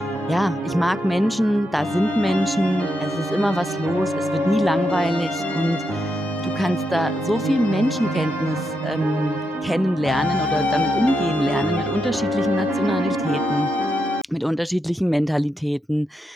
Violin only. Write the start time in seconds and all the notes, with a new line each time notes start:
Already playing: G#4
1.76 F5
2.80 D#5
3.85 C#5
4.89 F5
5.91 D#5
6.94 C5
10.06 G5
11.07 F5
11.76 G5
11.85 F5
11.95 D#5
12.04 F5
12.12 C#5
13.25 G5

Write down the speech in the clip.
ja, ich mag Menschen, da sind Menschen, es ist immer was los, es wird nie langweilig und du kannst da so viel Menschenkenntnis ähm, kennenlernen oder damit umgehen lernen mit unterschiedlichen Nationalitäten mit unterschiedlichen Mentalitäten.